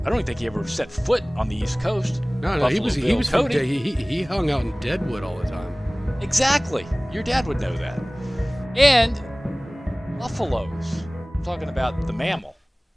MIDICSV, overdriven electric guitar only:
0, 0, Header, 1, 2, 480
1, 0, Start_track
1, 0, Key_signature, 4, "major"
1, 0, Tempo, 423131
1, 154, Time_signature, 7, 3, 24, 8
1, 14054, End_track
2, 0, Start_track
2, 0, Title_t, "Overdriven electric guitar"
2, 0, Program_c, 0, 29
2, 5197, Note_on_c, 0, 44, 88
2, 5202, Note_on_c, 0, 51, 80
2, 5211, Note_on_c, 0, 56, 86
2, 5223, Note_on_c, 0, 59, 85
2, 5229, Note_on_c, 0, 63, 99
2, 5424, Note_off_c, 0, 63, 0
2, 5438, Note_on_c, 0, 63, 77
2, 5449, Note_off_c, 0, 59, 0
2, 5454, Note_on_c, 0, 59, 61
2, 5470, Note_off_c, 0, 56, 0
2, 5475, Note_on_c, 0, 56, 55
2, 5672, Note_off_c, 0, 51, 0
2, 5683, Note_off_c, 0, 44, 0
2, 5686, Note_on_c, 0, 51, 78
2, 5692, Note_off_c, 0, 56, 0
2, 5696, Note_on_c, 0, 56, 76
2, 5706, Note_off_c, 0, 59, 0
2, 5708, Note_off_c, 0, 63, 0
2, 5710, Note_on_c, 0, 59, 72
2, 5722, Note_on_c, 0, 63, 80
2, 5910, Note_off_c, 0, 63, 0
2, 5922, Note_off_c, 0, 59, 0
2, 5923, Note_on_c, 0, 63, 80
2, 5924, Note_off_c, 0, 56, 0
2, 5927, Note_on_c, 0, 59, 82
2, 5932, Note_off_c, 0, 51, 0
2, 5938, Note_on_c, 0, 56, 85
2, 5946, Note_on_c, 0, 51, 78
2, 5952, Note_on_c, 0, 44, 69
2, 6141, Note_off_c, 0, 51, 0
2, 6155, Note_on_c, 0, 51, 66
2, 6161, Note_off_c, 0, 56, 0
2, 6175, Note_on_c, 0, 56, 74
2, 6176, Note_off_c, 0, 59, 0
2, 6181, Note_off_c, 0, 63, 0
2, 6181, Note_on_c, 0, 59, 76
2, 6195, Note_on_c, 0, 63, 82
2, 6382, Note_off_c, 0, 63, 0
2, 6396, Note_on_c, 0, 63, 85
2, 6405, Note_off_c, 0, 59, 0
2, 6406, Note_off_c, 0, 56, 0
2, 6407, Note_off_c, 0, 51, 0
2, 6409, Note_on_c, 0, 59, 74
2, 6417, Note_off_c, 0, 44, 0
2, 6420, Note_on_c, 0, 56, 79
2, 6421, Note_on_c, 0, 51, 74
2, 6431, Note_on_c, 0, 44, 62
2, 6635, Note_off_c, 0, 51, 0
2, 6648, Note_on_c, 0, 51, 69
2, 6652, Note_off_c, 0, 56, 0
2, 6666, Note_on_c, 0, 56, 70
2, 6671, Note_off_c, 0, 59, 0
2, 6672, Note_off_c, 0, 63, 0
2, 6676, Note_on_c, 0, 59, 78
2, 6686, Note_on_c, 0, 63, 74
2, 6874, Note_off_c, 0, 51, 0
2, 6882, Note_off_c, 0, 56, 0
2, 6885, Note_off_c, 0, 44, 0
2, 6888, Note_on_c, 0, 52, 80
2, 6892, Note_off_c, 0, 63, 0
2, 6900, Note_on_c, 0, 56, 82
2, 6908, Note_off_c, 0, 59, 0
2, 6912, Note_on_c, 0, 59, 95
2, 6921, Note_on_c, 0, 64, 95
2, 7124, Note_off_c, 0, 64, 0
2, 7138, Note_on_c, 0, 64, 68
2, 7147, Note_off_c, 0, 59, 0
2, 7151, Note_on_c, 0, 59, 70
2, 7155, Note_off_c, 0, 56, 0
2, 7168, Note_on_c, 0, 56, 56
2, 7353, Note_off_c, 0, 52, 0
2, 7360, Note_off_c, 0, 56, 0
2, 7367, Note_on_c, 0, 52, 83
2, 7373, Note_on_c, 0, 56, 83
2, 7381, Note_off_c, 0, 59, 0
2, 7382, Note_off_c, 0, 64, 0
2, 7385, Note_on_c, 0, 59, 80
2, 7395, Note_on_c, 0, 64, 83
2, 7579, Note_off_c, 0, 64, 0
2, 7593, Note_on_c, 0, 64, 89
2, 7601, Note_off_c, 0, 56, 0
2, 7602, Note_off_c, 0, 59, 0
2, 7607, Note_on_c, 0, 59, 84
2, 7615, Note_on_c, 0, 56, 78
2, 7616, Note_off_c, 0, 52, 0
2, 7630, Note_on_c, 0, 52, 76
2, 7826, Note_off_c, 0, 52, 0
2, 7840, Note_on_c, 0, 52, 73
2, 7845, Note_off_c, 0, 56, 0
2, 7858, Note_on_c, 0, 56, 78
2, 7864, Note_off_c, 0, 59, 0
2, 7866, Note_off_c, 0, 64, 0
2, 7868, Note_on_c, 0, 59, 75
2, 7880, Note_on_c, 0, 64, 76
2, 8069, Note_off_c, 0, 64, 0
2, 8083, Note_on_c, 0, 64, 92
2, 8091, Note_off_c, 0, 59, 0
2, 8094, Note_off_c, 0, 56, 0
2, 8096, Note_on_c, 0, 59, 84
2, 8104, Note_off_c, 0, 52, 0
2, 8108, Note_on_c, 0, 56, 71
2, 8118, Note_on_c, 0, 52, 69
2, 8304, Note_off_c, 0, 52, 0
2, 8317, Note_off_c, 0, 56, 0
2, 8318, Note_on_c, 0, 52, 71
2, 8330, Note_on_c, 0, 56, 79
2, 8334, Note_off_c, 0, 64, 0
2, 8336, Note_off_c, 0, 59, 0
2, 8340, Note_on_c, 0, 59, 78
2, 8347, Note_on_c, 0, 64, 75
2, 8547, Note_off_c, 0, 52, 0
2, 8553, Note_off_c, 0, 56, 0
2, 8555, Note_on_c, 0, 47, 79
2, 8562, Note_off_c, 0, 64, 0
2, 8571, Note_on_c, 0, 51, 84
2, 8576, Note_on_c, 0, 54, 90
2, 8580, Note_off_c, 0, 59, 0
2, 8584, Note_on_c, 0, 59, 89
2, 8586, Note_on_c, 0, 63, 103
2, 8784, Note_off_c, 0, 63, 0
2, 8797, Note_on_c, 0, 63, 72
2, 8818, Note_off_c, 0, 59, 0
2, 8821, Note_off_c, 0, 54, 0
2, 8822, Note_on_c, 0, 59, 67
2, 8834, Note_on_c, 0, 54, 58
2, 9036, Note_off_c, 0, 51, 0
2, 9039, Note_off_c, 0, 47, 0
2, 9047, Note_off_c, 0, 54, 0
2, 9050, Note_on_c, 0, 51, 80
2, 9061, Note_on_c, 0, 54, 72
2, 9067, Note_off_c, 0, 59, 0
2, 9070, Note_off_c, 0, 63, 0
2, 9071, Note_on_c, 0, 59, 81
2, 9084, Note_on_c, 0, 63, 82
2, 9277, Note_off_c, 0, 63, 0
2, 9291, Note_off_c, 0, 54, 0
2, 9291, Note_off_c, 0, 59, 0
2, 9291, Note_on_c, 0, 63, 93
2, 9295, Note_on_c, 0, 59, 94
2, 9299, Note_off_c, 0, 51, 0
2, 9305, Note_on_c, 0, 54, 78
2, 9313, Note_on_c, 0, 51, 78
2, 9320, Note_on_c, 0, 47, 79
2, 9515, Note_off_c, 0, 51, 0
2, 9529, Note_on_c, 0, 51, 69
2, 9534, Note_off_c, 0, 54, 0
2, 9547, Note_on_c, 0, 54, 75
2, 9548, Note_off_c, 0, 59, 0
2, 9551, Note_off_c, 0, 63, 0
2, 9553, Note_on_c, 0, 59, 77
2, 9564, Note_on_c, 0, 63, 82
2, 9747, Note_off_c, 0, 63, 0
2, 9760, Note_on_c, 0, 63, 92
2, 9767, Note_off_c, 0, 54, 0
2, 9772, Note_off_c, 0, 59, 0
2, 9773, Note_off_c, 0, 51, 0
2, 9777, Note_on_c, 0, 59, 79
2, 9781, Note_off_c, 0, 47, 0
2, 9781, Note_on_c, 0, 54, 80
2, 9787, Note_on_c, 0, 51, 81
2, 9795, Note_on_c, 0, 47, 67
2, 9984, Note_off_c, 0, 51, 0
2, 9995, Note_off_c, 0, 54, 0
2, 9997, Note_on_c, 0, 51, 81
2, 10009, Note_on_c, 0, 54, 71
2, 10013, Note_off_c, 0, 59, 0
2, 10014, Note_off_c, 0, 63, 0
2, 10018, Note_on_c, 0, 59, 78
2, 10028, Note_on_c, 0, 63, 75
2, 10224, Note_off_c, 0, 51, 0
2, 10230, Note_off_c, 0, 54, 0
2, 10233, Note_on_c, 0, 49, 83
2, 10239, Note_off_c, 0, 63, 0
2, 10243, Note_off_c, 0, 47, 0
2, 10245, Note_on_c, 0, 56, 88
2, 10250, Note_off_c, 0, 59, 0
2, 10255, Note_on_c, 0, 61, 88
2, 10262, Note_on_c, 0, 64, 101
2, 10449, Note_off_c, 0, 64, 0
2, 10463, Note_on_c, 0, 64, 72
2, 10471, Note_off_c, 0, 61, 0
2, 10481, Note_off_c, 0, 56, 0
2, 10484, Note_on_c, 0, 61, 62
2, 10494, Note_on_c, 0, 56, 56
2, 10691, Note_off_c, 0, 49, 0
2, 10705, Note_on_c, 0, 49, 64
2, 10707, Note_off_c, 0, 56, 0
2, 10717, Note_off_c, 0, 61, 0
2, 10721, Note_on_c, 0, 56, 70
2, 10724, Note_off_c, 0, 64, 0
2, 10730, Note_on_c, 0, 61, 74
2, 10737, Note_on_c, 0, 64, 89
2, 10926, Note_off_c, 0, 64, 0
2, 10936, Note_off_c, 0, 61, 0
2, 10939, Note_on_c, 0, 64, 88
2, 10949, Note_off_c, 0, 56, 0
2, 10950, Note_on_c, 0, 61, 83
2, 10960, Note_off_c, 0, 49, 0
2, 10962, Note_on_c, 0, 56, 80
2, 10974, Note_on_c, 0, 49, 70
2, 11166, Note_off_c, 0, 49, 0
2, 11178, Note_off_c, 0, 56, 0
2, 11180, Note_on_c, 0, 49, 75
2, 11186, Note_off_c, 0, 61, 0
2, 11191, Note_on_c, 0, 56, 78
2, 11200, Note_on_c, 0, 61, 73
2, 11203, Note_off_c, 0, 64, 0
2, 11216, Note_on_c, 0, 64, 78
2, 11419, Note_off_c, 0, 64, 0
2, 11433, Note_on_c, 0, 64, 83
2, 11434, Note_off_c, 0, 61, 0
2, 11444, Note_off_c, 0, 56, 0
2, 11447, Note_on_c, 0, 61, 73
2, 11451, Note_off_c, 0, 49, 0
2, 11457, Note_on_c, 0, 56, 83
2, 11465, Note_on_c, 0, 49, 65
2, 11648, Note_off_c, 0, 49, 0
2, 11662, Note_on_c, 0, 49, 67
2, 11668, Note_off_c, 0, 56, 0
2, 11671, Note_off_c, 0, 61, 0
2, 11681, Note_off_c, 0, 64, 0
2, 11681, Note_on_c, 0, 56, 73
2, 11685, Note_on_c, 0, 61, 78
2, 11695, Note_on_c, 0, 64, 79
2, 11894, Note_off_c, 0, 49, 0
2, 11904, Note_off_c, 0, 56, 0
2, 11905, Note_off_c, 0, 61, 0
2, 11910, Note_off_c, 0, 64, 0
2, 12150, Note_on_c, 0, 59, 73
2, 12151, Note_on_c, 0, 64, 83
2, 12162, Note_on_c, 0, 56, 67
2, 12165, Note_on_c, 0, 52, 69
2, 12368, Note_off_c, 0, 52, 0
2, 12378, Note_off_c, 0, 56, 0
2, 12380, Note_off_c, 0, 59, 0
2, 12382, Note_on_c, 0, 52, 63
2, 12383, Note_off_c, 0, 64, 0
2, 12392, Note_on_c, 0, 56, 64
2, 12393, Note_on_c, 0, 59, 64
2, 12397, Note_on_c, 0, 64, 80
2, 12699, Note_off_c, 0, 52, 0
2, 12704, Note_off_c, 0, 56, 0
2, 12705, Note_off_c, 0, 59, 0
2, 12706, Note_off_c, 0, 64, 0
2, 13106, Note_on_c, 0, 64, 82
2, 13112, Note_on_c, 0, 59, 67
2, 13113, Note_on_c, 0, 56, 76
2, 13118, Note_on_c, 0, 52, 74
2, 13337, Note_off_c, 0, 52, 0
2, 13341, Note_off_c, 0, 56, 0
2, 13342, Note_off_c, 0, 59, 0
2, 13348, Note_off_c, 0, 64, 0
2, 13351, Note_on_c, 0, 52, 59
2, 13355, Note_on_c, 0, 56, 65
2, 13355, Note_on_c, 0, 59, 70
2, 13364, Note_on_c, 0, 64, 67
2, 13662, Note_off_c, 0, 52, 0
2, 13664, Note_off_c, 0, 56, 0
2, 13664, Note_off_c, 0, 59, 0
2, 13669, Note_off_c, 0, 64, 0
2, 13825, Note_on_c, 0, 64, 79
2, 13837, Note_on_c, 0, 59, 82
2, 13844, Note_on_c, 0, 52, 67
2, 13844, Note_on_c, 0, 56, 71
2, 14051, Note_off_c, 0, 52, 0
2, 14052, Note_off_c, 0, 56, 0
2, 14054, Note_off_c, 0, 59, 0
2, 14054, Note_off_c, 0, 64, 0
2, 14054, End_track
0, 0, End_of_file